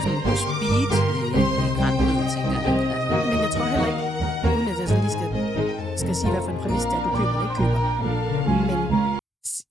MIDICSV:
0, 0, Header, 1, 9, 480
1, 0, Start_track
1, 0, Tempo, 441176
1, 1457, Time_signature, 4, 2, 24, 8
1, 4822, Tempo, 447427
1, 9929, End_track
2, 0, Start_track
2, 0, Title_t, "Flute section"
2, 0, Program_c, 0, 73
2, 6520, Note_on_c, 0, 82, 41
2, 6967, Note_off_c, 0, 82, 0
2, 6998, Note_on_c, 0, 80, 43
2, 7239, Note_off_c, 0, 80, 0
2, 7244, Note_on_c, 0, 82, 68
2, 7712, Note_off_c, 0, 82, 0
2, 7733, Note_on_c, 0, 86, 58
2, 8084, Note_off_c, 0, 86, 0
2, 8096, Note_on_c, 0, 84, 48
2, 8203, Note_off_c, 0, 84, 0
2, 8205, Note_on_c, 0, 82, 57
2, 8677, Note_off_c, 0, 82, 0
2, 8677, Note_on_c, 0, 81, 66
2, 9141, Note_off_c, 0, 81, 0
2, 9145, Note_on_c, 0, 80, 71
2, 9613, Note_off_c, 0, 80, 0
2, 9617, Note_on_c, 0, 82, 51
2, 9929, Note_off_c, 0, 82, 0
2, 9929, End_track
3, 0, Start_track
3, 0, Title_t, "Violin section"
3, 0, Program_c, 1, 48
3, 0, Note_on_c, 1, 82, 81
3, 263, Note_off_c, 1, 82, 0
3, 275, Note_on_c, 1, 84, 72
3, 504, Note_off_c, 1, 84, 0
3, 520, Note_on_c, 1, 86, 82
3, 987, Note_on_c, 1, 84, 71
3, 988, Note_off_c, 1, 86, 0
3, 1341, Note_on_c, 1, 82, 65
3, 1342, Note_off_c, 1, 84, 0
3, 1389, Note_off_c, 1, 82, 0
3, 1442, Note_on_c, 1, 84, 83
3, 1918, Note_off_c, 1, 84, 0
3, 1938, Note_on_c, 1, 79, 75
3, 2877, Note_off_c, 1, 79, 0
3, 3389, Note_on_c, 1, 75, 72
3, 3830, Note_off_c, 1, 75, 0
3, 3879, Note_on_c, 1, 78, 69
3, 4224, Note_on_c, 1, 77, 58
3, 4230, Note_off_c, 1, 78, 0
3, 4342, Note_off_c, 1, 77, 0
3, 4352, Note_on_c, 1, 78, 69
3, 4828, Note_on_c, 1, 82, 62
3, 4829, Note_off_c, 1, 78, 0
3, 5295, Note_on_c, 1, 80, 57
3, 5303, Note_off_c, 1, 82, 0
3, 5768, Note_off_c, 1, 80, 0
3, 5789, Note_on_c, 1, 75, 50
3, 6142, Note_off_c, 1, 75, 0
3, 6163, Note_on_c, 1, 79, 44
3, 6276, Note_off_c, 1, 79, 0
3, 6279, Note_on_c, 1, 81, 42
3, 6505, Note_on_c, 1, 70, 36
3, 6516, Note_off_c, 1, 81, 0
3, 6960, Note_off_c, 1, 70, 0
3, 7003, Note_on_c, 1, 68, 38
3, 7237, Note_off_c, 1, 68, 0
3, 7239, Note_on_c, 1, 70, 51
3, 7710, Note_on_c, 1, 74, 55
3, 7719, Note_off_c, 1, 70, 0
3, 8073, Note_off_c, 1, 74, 0
3, 8086, Note_on_c, 1, 72, 44
3, 8197, Note_on_c, 1, 70, 59
3, 8198, Note_off_c, 1, 72, 0
3, 8672, Note_off_c, 1, 70, 0
3, 8678, Note_on_c, 1, 69, 50
3, 9141, Note_off_c, 1, 69, 0
3, 9148, Note_on_c, 1, 68, 61
3, 9614, Note_off_c, 1, 68, 0
3, 9631, Note_on_c, 1, 70, 56
3, 9929, Note_off_c, 1, 70, 0
3, 9929, End_track
4, 0, Start_track
4, 0, Title_t, "Viola section"
4, 0, Program_c, 2, 48
4, 19, Note_on_c, 2, 72, 58
4, 501, Note_off_c, 2, 72, 0
4, 505, Note_on_c, 2, 70, 73
4, 1439, Note_off_c, 2, 70, 0
4, 1457, Note_on_c, 2, 72, 64
4, 2413, Note_on_c, 2, 75, 79
4, 2414, Note_off_c, 2, 72, 0
4, 4334, Note_on_c, 2, 70, 54
4, 4340, Note_off_c, 2, 75, 0
4, 5278, Note_off_c, 2, 70, 0
4, 5291, Note_on_c, 2, 68, 45
4, 5774, Note_on_c, 2, 70, 43
4, 5776, Note_off_c, 2, 68, 0
4, 6254, Note_off_c, 2, 70, 0
4, 6254, Note_on_c, 2, 69, 39
4, 6689, Note_off_c, 2, 69, 0
4, 6756, Note_on_c, 2, 69, 36
4, 6981, Note_off_c, 2, 69, 0
4, 6991, Note_on_c, 2, 67, 34
4, 7224, Note_on_c, 2, 62, 42
4, 7226, Note_on_c, 2, 70, 40
4, 7236, Note_off_c, 2, 67, 0
4, 7455, Note_off_c, 2, 62, 0
4, 7458, Note_off_c, 2, 70, 0
4, 7468, Note_on_c, 2, 62, 45
4, 7471, Note_on_c, 2, 70, 38
4, 7700, Note_off_c, 2, 62, 0
4, 7701, Note_off_c, 2, 70, 0
4, 7713, Note_on_c, 2, 62, 42
4, 7714, Note_on_c, 2, 70, 41
4, 7937, Note_off_c, 2, 70, 0
4, 7939, Note_off_c, 2, 62, 0
4, 7949, Note_on_c, 2, 70, 41
4, 7952, Note_on_c, 2, 62, 46
4, 8178, Note_off_c, 2, 62, 0
4, 8181, Note_off_c, 2, 70, 0
4, 8191, Note_on_c, 2, 62, 49
4, 8194, Note_on_c, 2, 70, 43
4, 8418, Note_off_c, 2, 70, 0
4, 8422, Note_off_c, 2, 62, 0
4, 8431, Note_on_c, 2, 70, 36
4, 8435, Note_on_c, 2, 62, 39
4, 8657, Note_off_c, 2, 62, 0
4, 8658, Note_off_c, 2, 70, 0
4, 8670, Note_on_c, 2, 62, 38
4, 8671, Note_on_c, 2, 70, 37
4, 8885, Note_off_c, 2, 70, 0
4, 8887, Note_off_c, 2, 62, 0
4, 8898, Note_on_c, 2, 70, 46
4, 8899, Note_on_c, 2, 62, 43
4, 9137, Note_off_c, 2, 70, 0
4, 9138, Note_off_c, 2, 62, 0
4, 9140, Note_on_c, 2, 61, 48
4, 9142, Note_on_c, 2, 65, 43
4, 9372, Note_off_c, 2, 61, 0
4, 9373, Note_off_c, 2, 65, 0
4, 9385, Note_on_c, 2, 61, 44
4, 9386, Note_on_c, 2, 65, 39
4, 9601, Note_off_c, 2, 61, 0
4, 9603, Note_off_c, 2, 65, 0
4, 9614, Note_on_c, 2, 61, 43
4, 9616, Note_on_c, 2, 65, 47
4, 9843, Note_off_c, 2, 61, 0
4, 9846, Note_off_c, 2, 65, 0
4, 9856, Note_on_c, 2, 61, 44
4, 9859, Note_on_c, 2, 65, 43
4, 9929, Note_off_c, 2, 61, 0
4, 9929, Note_off_c, 2, 65, 0
4, 9929, End_track
5, 0, Start_track
5, 0, Title_t, "Violin section"
5, 0, Program_c, 3, 48
5, 45, Note_on_c, 3, 70, 49
5, 46, Note_on_c, 3, 62, 41
5, 132, Note_off_c, 3, 70, 0
5, 133, Note_off_c, 3, 62, 0
5, 280, Note_on_c, 3, 58, 61
5, 284, Note_on_c, 3, 67, 69
5, 495, Note_off_c, 3, 58, 0
5, 497, Note_off_c, 3, 67, 0
5, 760, Note_on_c, 3, 62, 46
5, 763, Note_on_c, 3, 70, 45
5, 847, Note_off_c, 3, 62, 0
5, 850, Note_off_c, 3, 70, 0
5, 991, Note_on_c, 3, 67, 69
5, 994, Note_on_c, 3, 58, 57
5, 1208, Note_off_c, 3, 67, 0
5, 1209, Note_off_c, 3, 58, 0
5, 1459, Note_on_c, 3, 60, 60
5, 1461, Note_on_c, 3, 67, 66
5, 1680, Note_off_c, 3, 60, 0
5, 1681, Note_off_c, 3, 67, 0
5, 1723, Note_on_c, 3, 67, 36
5, 1723, Note_on_c, 3, 75, 38
5, 1810, Note_off_c, 3, 67, 0
5, 1810, Note_off_c, 3, 75, 0
5, 1939, Note_on_c, 3, 63, 47
5, 1943, Note_on_c, 3, 72, 50
5, 2026, Note_off_c, 3, 63, 0
5, 2030, Note_off_c, 3, 72, 0
5, 2178, Note_on_c, 3, 67, 58
5, 2180, Note_on_c, 3, 60, 59
5, 2399, Note_off_c, 3, 67, 0
5, 2400, Note_off_c, 3, 60, 0
5, 2656, Note_on_c, 3, 63, 42
5, 2661, Note_on_c, 3, 72, 48
5, 2743, Note_off_c, 3, 63, 0
5, 2748, Note_off_c, 3, 72, 0
5, 2888, Note_on_c, 3, 67, 61
5, 2890, Note_on_c, 3, 60, 63
5, 3116, Note_off_c, 3, 67, 0
5, 3117, Note_off_c, 3, 60, 0
5, 3385, Note_on_c, 3, 66, 57
5, 3387, Note_on_c, 3, 58, 61
5, 3605, Note_off_c, 3, 66, 0
5, 3606, Note_off_c, 3, 58, 0
5, 3629, Note_on_c, 3, 66, 40
5, 3629, Note_on_c, 3, 75, 36
5, 3716, Note_off_c, 3, 66, 0
5, 3716, Note_off_c, 3, 75, 0
5, 3868, Note_on_c, 3, 70, 45
5, 3872, Note_on_c, 3, 63, 46
5, 3955, Note_off_c, 3, 70, 0
5, 3959, Note_off_c, 3, 63, 0
5, 4102, Note_on_c, 3, 66, 68
5, 4106, Note_on_c, 3, 58, 59
5, 4325, Note_off_c, 3, 66, 0
5, 4327, Note_off_c, 3, 58, 0
5, 4590, Note_on_c, 3, 70, 38
5, 4594, Note_on_c, 3, 63, 40
5, 4677, Note_off_c, 3, 70, 0
5, 4681, Note_off_c, 3, 63, 0
5, 4831, Note_on_c, 3, 58, 62
5, 4833, Note_on_c, 3, 66, 49
5, 5049, Note_off_c, 3, 58, 0
5, 5050, Note_off_c, 3, 66, 0
5, 5310, Note_on_c, 3, 63, 47
5, 5314, Note_on_c, 3, 56, 42
5, 5528, Note_off_c, 3, 63, 0
5, 5530, Note_off_c, 3, 56, 0
5, 5550, Note_on_c, 3, 72, 29
5, 5552, Note_on_c, 3, 63, 29
5, 5636, Note_off_c, 3, 72, 0
5, 5638, Note_off_c, 3, 63, 0
5, 5796, Note_on_c, 3, 68, 30
5, 5802, Note_on_c, 3, 60, 33
5, 5882, Note_off_c, 3, 68, 0
5, 5888, Note_off_c, 3, 60, 0
5, 6039, Note_on_c, 3, 63, 45
5, 6040, Note_on_c, 3, 56, 44
5, 6258, Note_off_c, 3, 63, 0
5, 6259, Note_off_c, 3, 56, 0
5, 6521, Note_on_c, 3, 60, 28
5, 6523, Note_on_c, 3, 69, 29
5, 6607, Note_off_c, 3, 60, 0
5, 6609, Note_off_c, 3, 69, 0
5, 6770, Note_on_c, 3, 57, 41
5, 6772, Note_on_c, 3, 65, 45
5, 6988, Note_off_c, 3, 57, 0
5, 6989, Note_off_c, 3, 65, 0
5, 7248, Note_on_c, 3, 77, 50
5, 7690, Note_off_c, 3, 77, 0
5, 7719, Note_on_c, 3, 79, 49
5, 8653, Note_off_c, 3, 79, 0
5, 8671, Note_on_c, 3, 77, 56
5, 9599, Note_off_c, 3, 77, 0
5, 9612, Note_on_c, 3, 77, 56
5, 9929, Note_off_c, 3, 77, 0
5, 9929, End_track
6, 0, Start_track
6, 0, Title_t, "Harp"
6, 0, Program_c, 4, 46
6, 0, Note_on_c, 4, 43, 52
6, 0, Note_on_c, 4, 62, 43
6, 32, Note_on_c, 4, 70, 44
6, 266, Note_on_c, 4, 67, 42
6, 506, Note_on_c, 4, 50, 46
6, 736, Note_off_c, 4, 62, 0
6, 749, Note_on_c, 4, 62, 45
6, 972, Note_off_c, 4, 70, 0
6, 985, Note_on_c, 4, 70, 48
6, 1200, Note_off_c, 4, 67, 0
6, 1213, Note_on_c, 4, 67, 47
6, 1457, Note_on_c, 4, 48, 56
6, 1478, Note_off_c, 4, 50, 0
6, 1479, Note_off_c, 4, 70, 0
6, 1480, Note_off_c, 4, 62, 0
6, 1483, Note_off_c, 4, 43, 0
6, 1688, Note_on_c, 4, 63, 46
6, 1931, Note_on_c, 4, 72, 42
6, 2156, Note_off_c, 4, 67, 0
6, 2169, Note_on_c, 4, 67, 44
6, 2402, Note_on_c, 4, 55, 46
6, 2633, Note_off_c, 4, 63, 0
6, 2646, Note_on_c, 4, 63, 43
6, 2881, Note_off_c, 4, 72, 0
6, 2894, Note_on_c, 4, 72, 46
6, 3121, Note_off_c, 4, 67, 0
6, 3135, Note_on_c, 4, 67, 43
6, 3373, Note_on_c, 4, 51, 50
6, 3390, Note_off_c, 4, 55, 0
6, 3395, Note_off_c, 4, 67, 0
6, 3395, Note_off_c, 4, 72, 0
6, 3396, Note_off_c, 4, 48, 0
6, 3611, Note_off_c, 4, 63, 0
6, 3624, Note_on_c, 4, 63, 43
6, 3855, Note_on_c, 4, 70, 41
6, 4102, Note_on_c, 4, 66, 38
6, 4351, Note_on_c, 4, 58, 39
6, 4568, Note_off_c, 4, 63, 0
6, 4581, Note_on_c, 4, 63, 40
6, 4811, Note_off_c, 4, 70, 0
6, 4824, Note_on_c, 4, 70, 38
6, 5049, Note_off_c, 4, 66, 0
6, 5062, Note_on_c, 4, 66, 37
6, 5304, Note_on_c, 4, 44, 45
6, 5317, Note_off_c, 4, 51, 0
6, 5319, Note_off_c, 4, 66, 0
6, 5319, Note_off_c, 4, 70, 0
6, 5325, Note_off_c, 4, 58, 0
6, 5523, Note_off_c, 4, 63, 0
6, 5536, Note_on_c, 4, 63, 28
6, 5780, Note_on_c, 4, 72, 29
6, 6021, Note_on_c, 4, 68, 30
6, 6266, Note_on_c, 4, 41, 38
6, 6285, Note_off_c, 4, 68, 0
6, 6288, Note_off_c, 4, 44, 0
6, 6505, Note_off_c, 4, 63, 0
6, 6518, Note_on_c, 4, 63, 26
6, 6737, Note_off_c, 4, 72, 0
6, 6750, Note_on_c, 4, 72, 29
6, 6989, Note_off_c, 4, 63, 0
6, 7001, Note_on_c, 4, 63, 30
6, 7042, Note_on_c, 4, 46, 37
6, 7091, Note_on_c, 4, 65, 36
6, 7140, Note_on_c, 4, 58, 32
6, 7188, Note_on_c, 4, 74, 36
6, 7256, Note_off_c, 4, 72, 0
6, 7257, Note_off_c, 4, 41, 0
6, 7260, Note_off_c, 4, 63, 0
6, 8954, Note_on_c, 4, 49, 43
6, 8988, Note_off_c, 4, 65, 0
6, 9000, Note_on_c, 4, 65, 37
6, 9049, Note_on_c, 4, 73, 36
6, 9069, Note_off_c, 4, 46, 0
6, 9118, Note_off_c, 4, 58, 0
6, 9142, Note_off_c, 4, 74, 0
6, 9929, Note_off_c, 4, 49, 0
6, 9929, Note_off_c, 4, 65, 0
6, 9929, Note_off_c, 4, 73, 0
6, 9929, End_track
7, 0, Start_track
7, 0, Title_t, "Cello section"
7, 0, Program_c, 5, 48
7, 39, Note_on_c, 5, 43, 51
7, 126, Note_off_c, 5, 43, 0
7, 279, Note_on_c, 5, 43, 62
7, 366, Note_off_c, 5, 43, 0
7, 758, Note_on_c, 5, 43, 46
7, 845, Note_off_c, 5, 43, 0
7, 995, Note_on_c, 5, 43, 69
7, 1082, Note_off_c, 5, 43, 0
7, 1466, Note_on_c, 5, 36, 71
7, 1553, Note_off_c, 5, 36, 0
7, 1699, Note_on_c, 5, 36, 46
7, 1786, Note_off_c, 5, 36, 0
7, 1927, Note_on_c, 5, 36, 52
7, 2014, Note_off_c, 5, 36, 0
7, 2171, Note_on_c, 5, 36, 64
7, 2258, Note_off_c, 5, 36, 0
7, 2655, Note_on_c, 5, 36, 46
7, 2742, Note_off_c, 5, 36, 0
7, 2896, Note_on_c, 5, 36, 62
7, 2984, Note_off_c, 5, 36, 0
7, 3368, Note_on_c, 5, 39, 65
7, 3455, Note_off_c, 5, 39, 0
7, 3617, Note_on_c, 5, 39, 41
7, 3705, Note_off_c, 5, 39, 0
7, 3862, Note_on_c, 5, 39, 45
7, 3949, Note_off_c, 5, 39, 0
7, 4106, Note_on_c, 5, 39, 58
7, 4193, Note_off_c, 5, 39, 0
7, 4574, Note_on_c, 5, 39, 37
7, 4661, Note_off_c, 5, 39, 0
7, 4827, Note_on_c, 5, 39, 55
7, 4913, Note_off_c, 5, 39, 0
7, 5303, Note_on_c, 5, 44, 52
7, 5389, Note_off_c, 5, 44, 0
7, 5545, Note_on_c, 5, 44, 34
7, 5631, Note_off_c, 5, 44, 0
7, 5784, Note_on_c, 5, 44, 36
7, 5870, Note_off_c, 5, 44, 0
7, 6027, Note_on_c, 5, 44, 37
7, 6112, Note_off_c, 5, 44, 0
7, 6517, Note_on_c, 5, 41, 27
7, 6603, Note_off_c, 5, 41, 0
7, 6751, Note_on_c, 5, 41, 45
7, 6836, Note_off_c, 5, 41, 0
7, 7238, Note_on_c, 5, 46, 62
7, 7640, Note_off_c, 5, 46, 0
7, 7722, Note_on_c, 5, 46, 56
7, 8120, Note_off_c, 5, 46, 0
7, 8199, Note_on_c, 5, 46, 50
7, 8596, Note_off_c, 5, 46, 0
7, 8671, Note_on_c, 5, 46, 52
7, 9070, Note_off_c, 5, 46, 0
7, 9151, Note_on_c, 5, 37, 64
7, 9548, Note_off_c, 5, 37, 0
7, 9623, Note_on_c, 5, 37, 62
7, 9929, Note_off_c, 5, 37, 0
7, 9929, End_track
8, 0, Start_track
8, 0, Title_t, "Double bass section"
8, 0, Program_c, 6, 48
8, 33, Note_on_c, 6, 31, 41
8, 120, Note_off_c, 6, 31, 0
8, 272, Note_on_c, 6, 31, 64
8, 359, Note_off_c, 6, 31, 0
8, 748, Note_on_c, 6, 31, 42
8, 835, Note_off_c, 6, 31, 0
8, 983, Note_on_c, 6, 31, 64
8, 1070, Note_off_c, 6, 31, 0
8, 1470, Note_on_c, 6, 36, 68
8, 1557, Note_off_c, 6, 36, 0
8, 1706, Note_on_c, 6, 36, 45
8, 1793, Note_off_c, 6, 36, 0
8, 1951, Note_on_c, 6, 36, 46
8, 2038, Note_off_c, 6, 36, 0
8, 2180, Note_on_c, 6, 36, 62
8, 2267, Note_off_c, 6, 36, 0
8, 2664, Note_on_c, 6, 36, 41
8, 2751, Note_off_c, 6, 36, 0
8, 2906, Note_on_c, 6, 36, 67
8, 2993, Note_off_c, 6, 36, 0
8, 3385, Note_on_c, 6, 39, 57
8, 3472, Note_off_c, 6, 39, 0
8, 3621, Note_on_c, 6, 39, 44
8, 3708, Note_off_c, 6, 39, 0
8, 3866, Note_on_c, 6, 39, 40
8, 3953, Note_off_c, 6, 39, 0
8, 4099, Note_on_c, 6, 39, 57
8, 4187, Note_off_c, 6, 39, 0
8, 4577, Note_on_c, 6, 39, 37
8, 4664, Note_off_c, 6, 39, 0
8, 4814, Note_on_c, 6, 39, 53
8, 4900, Note_off_c, 6, 39, 0
8, 5297, Note_on_c, 6, 32, 45
8, 5383, Note_off_c, 6, 32, 0
8, 5535, Note_on_c, 6, 32, 30
8, 5621, Note_off_c, 6, 32, 0
8, 5776, Note_on_c, 6, 32, 33
8, 5861, Note_off_c, 6, 32, 0
8, 6028, Note_on_c, 6, 32, 48
8, 6114, Note_off_c, 6, 32, 0
8, 6518, Note_on_c, 6, 29, 28
8, 6604, Note_off_c, 6, 29, 0
8, 6762, Note_on_c, 6, 29, 39
8, 6848, Note_off_c, 6, 29, 0
8, 7245, Note_on_c, 6, 34, 49
8, 7644, Note_off_c, 6, 34, 0
8, 7727, Note_on_c, 6, 34, 51
8, 8122, Note_off_c, 6, 34, 0
8, 8204, Note_on_c, 6, 34, 47
8, 8599, Note_off_c, 6, 34, 0
8, 8676, Note_on_c, 6, 34, 59
8, 9072, Note_off_c, 6, 34, 0
8, 9153, Note_on_c, 6, 37, 53
8, 9549, Note_off_c, 6, 37, 0
8, 9625, Note_on_c, 6, 37, 52
8, 9929, Note_off_c, 6, 37, 0
8, 9929, End_track
9, 0, Start_track
9, 0, Title_t, "Drums"
9, 7240, Note_on_c, 9, 81, 29
9, 7348, Note_off_c, 9, 81, 0
9, 9929, End_track
0, 0, End_of_file